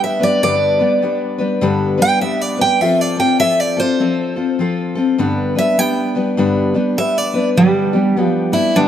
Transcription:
Already playing: G3 B3 D4 B4
0.04 E5
0.20 G3 B3 D4 B4 D5
0.43 G2 D3 G3 B3 D4 B4 D5
0.79 G3 B3 D4 B4
1.02 G3 B3 D4 B4
1.38 G3 B3 D4 B4
1.61 G2 D3 G3 B3 D4 B4
1.98 G3 B3 D4 B4
2.02 G5
2.21 G3 B3 D4 B4 E5
2.41 D5
2.57 G3 B3 D4 B4
2.61 G5
2.81 F3 C4 F4 A4 E5
3.01 D5
3.17 C4 F4 A4 G5
3.40 F3 C4 F4 A4 E5
3.60 D5
3.77 C4 F4 A4 C5
4.00 F3 C4 F4 A4
4.36 C4 F4 A4
4.59 F3 C4 F4 A4
4.95 C4 F4 A4
5.18 G2 D3 G3 B3 D4 B4
5.55 G3 B3 D4 B4 E5
5.78 G3 B3 D4 B4 G5
6.15 G3 B3 D4 B4
6.37 G2 D3 G3 B3 D4 B4
6.74 G3 B3 D4 B4
6.97 G3 B3 D4 B4 E5
7.18 D5
7.34 G3 B3 D4 B4
7.57 G2 D3 G3 B3 D4 G4
7.93 G3 B3 D4 G4
8.16 G3 B3 D4 G4
8.23 F3
8.52 G3 B3 D4 E4 G4
8.76 G2 D3 G3 B3 D4 G4

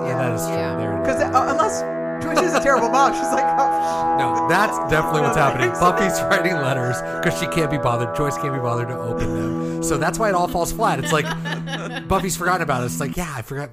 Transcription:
Already playing: E2 E3 E4 G4 B4 D#5
3.72 A4
8.58 E2 E3

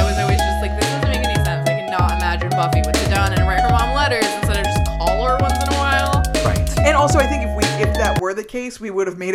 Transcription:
Already playing: C#2 E5 F#5
0.17 C#3 F#5
0.29 C#2, kick
0.39 E5 G#5, closed hi-hat
0.60 D#5
0.81 C#3 G#5, snare
1.03 C#2, kick, cross-stick
1.14 A5, closed hi-hat
1.24 G#5, closed hi-hat
1.35 C#3, kick, closed hi-hat
1.45 E5, closed hi-hat
1.66 E5 G#5, closed hi-hat
1.88 F#5
1.99 C#2, kick
2.09 G#5, closed hi-hat
2.20 closed hi-hat
2.41 C#3, cross-stick
2.51 E5 F#5, closed hi-hat
2.63 closed hi-hat
2.73 C#2 D#5, kick, closed hi-hat
2.84 closed hi-hat
2.94 E5, snare
3.05 C#2, kick, closed hi-hat
3.15 G#2 C#5, kick, closed hi-hat
3.27 closed hi-hat
3.36 G#1 E5 F#5, kick, closed hi-hat
3.58 F#5
3.69 G#1, kick
3.79 E5 G#5, closed hi-hat
4.01 G#2 D#5
4.22 G#5, snare
4.43 G#1, kick, cross-stick
4.54 A5, closed hi-hat
4.64 G#2 G#5, closed hi-hat
4.76 G#1, kick, closed hi-hat
4.86 E5, closed hi-hat
5.07 E5 F#5, closed hi-hat
5.28 F#5
5.40 D#2, kick
5.50 G#5, closed hi-hat
5.55 closed hi-hat
5.61 closed hi-hat
5.66 closed hi-hat
5.71 snare
5.92 D#5 F#5, closed hi-hat
5.99 closed hi-hat
6.06 closed hi-hat
6.13 G#1 C5, kick, closed hi-hat
6.25 closed hi-hat
6.35 D#5, snare
6.46 G#1, kick, closed hi-hat
6.56 G#1, kick, closed hi-hat
6.67 closed hi-hat
6.77 C#2 E5 F#5, kick, closed hi-hat
6.98 C#3 F#5
7.10 C#2, kick
7.20 E5 G#5, closed hi-hat
7.41 D#5
7.62 C#3 G#5, snare
7.83 C#2, kick, cross-stick
7.95 A5, closed hi-hat
8.05 G#5, closed hi-hat
8.16 C#3, kick, closed hi-hat

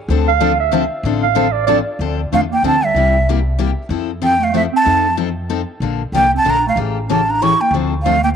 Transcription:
0.08 D2 D3 F3 C4 D4 A4
0.28 F5
0.40 D3 F3 C4 D4 A4
0.60 E5
0.72 D3 F3 C4 D4 A4
1.03 A1 D3 F3 C4 D4 A4
1.23 F5
1.35 D3 F3 C4 D4 A4
1.52 D5
1.67 D3 F3 C4 D4 A4 D5
1.99 D2 D3 F3 C4 D4 A4
2.32 E2 D3 F3 A3 C4 D4 A4 F5
2.51 A#3 G5
2.63 D2 D3 F3 C4 D4 A4 A5
2.83 G3 E5
2.95 C2 C3 G3 A#3 E4 G4
3.29 C3 G3 A#3 E4 G4
3.59 C3 G3 A#3 E4 G4
3.89 F2 F3 C4 E4 A4
4.20 F3 C4 E4 A4 G5
4.39 A3
4.44 F5
4.53 F3 A3 C4 E4 A4 E5
4.73 C4 A5
4.85 F2 F3 C4 D#4 A4
5.17 F3 C4 D#4 A4
5.49 F3 C4 D#4 A4
5.80 A#1 D3 F3 A#3 D4 A4
6.12 C2 D3 F3 A#3 D4 A4 G5
6.35 C4 A5
6.44 A#1 D3 F3 A#3 D4 A4
6.50 A#5
6.67 A3 F5
6.76 A1 C#3 E3 A3 C#4 G4
7.09 C#3 E3 A3 C#4 G4 A5
7.29 D4 A#5
7.41 C#3 E3 A3 C#4 E4 G4 C#6
7.61 A#3 G5
7.71 D2 D3 F3 C4 A4
7.75 D4
8.03 D3 F3 A3 C4 D4 A4 F5
8.24 A#3 G5

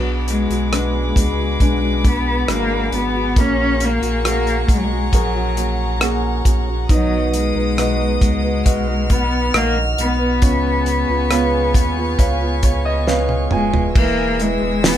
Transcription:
Already playing: B1 B2 B3 D4 F#4 G#4 F#5 B5 D6
0.28 G#3, closed hi-hat
0.49 B1 D4 F#4 G#4, closed hi-hat
0.71 G#3 B3 D4 F#4 G#4, cross-stick, closed hi-hat
1.15 C#2 G#3 B3 D4 F#4 G#4, kick, closed hi-hat
1.37 D4 F#4 G#4
1.60 B1 G#3 B3 D4, kick, closed hi-hat
1.82 D4 F#4 G#4
2.04 B3 D4 F#4 G#4, kick, closed hi-hat
2.48 G#1 F#3 G#3 D4 F#4 G#4, cross-stick, closed hi-hat
2.53 A#3
2.92 G#1 B3 D4 F#4 G#4, closed hi-hat
2.96 B3
3.14 D4 F#4 G#4
3.36 A#1 A#3 C#4 F#4 G#4 A#5 C#6, kick, closed hi-hat
3.40 C#4
3.80 closed hi-hat
3.85 A#3
4.02 A#1 C#4 F#4 G#4, closed hi-hat
4.24 A#3 C#4 F#4 G#4 A#4, cross-stick, closed hi-hat
4.47 closed hi-hat
4.68 B1 A#3 C#4 G#4, kick, closed hi-hat
4.73 G#3
4.78 F#3
4.85 G#3
4.90 C#4 F#4 G#4
5.13 A#1 F#3 F#4 G#4 A#4, kick, closed hi-hat
5.34 C#4 F#4 G#4
5.55 A#3 C#4 F#4 G#4, closed hi-hat
6.01 A#3 C#4 F#4 G#4 A#4, cross-stick, closed hi-hat
6.45 A#1 A#3 C#4 F#4 G#4, kick, closed hi-hat
6.67 C#4 F#4 G#4
6.88 B1 B2 D#3 F#3 B3 D#4 B4 D#5 D#6, kick, closed hi-hat
7.34 G#3, closed hi-hat
7.55 B1 F#3 B3 D#4 B4
7.77 B2 D#3 F#3 B3 D#4 F#4 B4 D#5, cross-stick, closed hi-hat
8.20 C#2 F#3 G#3 B3 D#4 B4, kick, closed hi-hat
8.43 F#3 B3 D#4 B4
8.65 B1 F#4 B4 D#5 F6, kick, closed hi-hat
8.88 F#3 B3 D#4 B4
9.09 F#3 B3 D#4 B4, kick, closed hi-hat
9.54 A#1 D#3 F#3 A#3 D#4 F#4 D#5, cross-stick, closed hi-hat
9.97 B1 F#3 B3 D#4 B4, closed hi-hat
10.19 F#3 B3 D#4 B4
10.41 C#2 C#3 G#3 B3 C#4 F4 G#4 F5 G#5 C#6, kick, closed hi-hat
10.86 closed hi-hat
11.08 C#2 B3 F4 G#4
11.30 C#3 G#3 B3 F4 G#4 B4 C#5 F5, cross-stick, closed hi-hat
11.74 D#2 G#3 B3 F4, kick, closed hi-hat
11.97 B3 F4 G#4
12.19 C#2 B4 C#5 F5, kick, closed hi-hat
12.41 B3 F4 G#4
12.62 G#3 B3 F4 G#4 C#5, kick, closed hi-hat
12.85 D#5
13.07 C#3 G#3 B3 F4 G#4 B4 C#5 F5, snare
13.29 high tom
13.50 C#1 G#3 B3 F4 G#4 G#5, mid tom
13.54 G#3
13.72 B3 F4 G#4, floor tom
13.95 E1 E3 G#3 A#3 E4 G#4 G#5 E6, kick, crash
14.39 E3 G#3 B3 E4 G#4, hi-hat pedal, open hi-hat
14.61 E1 B3 E4 G#4
14.84 E3 G#3 B3 E4 G#4, snare, hi-hat pedal, open hi-hat

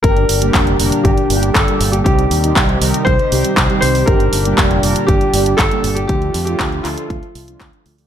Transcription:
0.03 G1 A#2 D3 G3 A#3 D4 G4 A#4, kick, closed hi-hat
0.17 closed hi-hat
0.29 G1, open hi-hat
0.42 G3 A#3 D4 G4, closed hi-hat
0.54 F1, kick, clap, closed hi-hat
0.67 closed hi-hat
0.80 F1 G3 A#3 D4 A#4, open hi-hat
0.92 closed hi-hat
1.03 G1 G4, kick, closed hi-hat
1.18 closed hi-hat
1.30 G1 G3 A#3 D4 G4, open hi-hat
1.43 closed hi-hat
1.54 G1 A4, kick, clap, closed hi-hat
1.68 G3 A#3 D4 G4, closed hi-hat
1.80 G1, open hi-hat
1.92 G4, closed hi-hat
2.04 C2 C3 D#3 G3 C4 D#4 G4, kick, closed hi-hat
2.19 closed hi-hat
2.31 D#2, open hi-hat
2.44 G3 C4 D#4 G4, closed hi-hat
2.56 C2, kick, clap, closed hi-hat
2.69 closed hi-hat
2.81 C2 G3 C4 D#4 A#4, open hi-hat
2.94 closed hi-hat
3.05 C2 C5, kick, closed hi-hat
3.19 closed hi-hat
3.32 C2 G3 C4 D#4 G4, open hi-hat
3.45 closed hi-hat
3.57 C2, kick, clap, closed hi-hat
3.70 G3 C4 D#4 G4, closed hi-hat
3.81 C2 C5, open hi-hat
3.95 open hi-hat
4.06 G1 A#2 D3 G3 A#3 D4 G4 A#4, kick, closed hi-hat
4.20 closed hi-hat
4.33 G1, open hi-hat
4.45 G3 A#3 D4 G4, closed hi-hat
4.58 F1, kick, clap, closed hi-hat
4.71 closed hi-hat
4.83 F1 G3 A#3 D4 A#4, open hi-hat
4.96 closed hi-hat
5.07 G1 G4, kick, closed hi-hat
5.21 closed hi-hat
5.34 G1 G3 A#3 D4 G4, open hi-hat
5.46 closed hi-hat
5.57 G1 A4, kick, clap, closed hi-hat
5.71 G3 A#3 D4 G4, closed hi-hat
5.84 G1, open hi-hat
5.95 G4, closed hi-hat
6.07 D2 F3 A3 D4 F4 G4 A4, kick, closed hi-hat
6.22 closed hi-hat
6.34 F2, open hi-hat
6.45 F3 A3 D4 F4 G4, closed hi-hat
6.60 D2, kick, clap, closed hi-hat
6.72 closed hi-hat
6.83 D2 F3 A3 D4 F4 A4, clap, open hi-hat
6.98 closed hi-hat
7.08 D2 F4, kick, closed hi-hat
7.23 closed hi-hat
7.35 C2, open hi-hat
7.48 F3 A3 D4 F4, closed hi-hat
7.61 D2, kick, clap, closed hi-hat
7.73 F3 A3 F4, closed hi-hat
7.86 D2, open hi-hat
7.98 F3 A3 D4 G4, open hi-hat

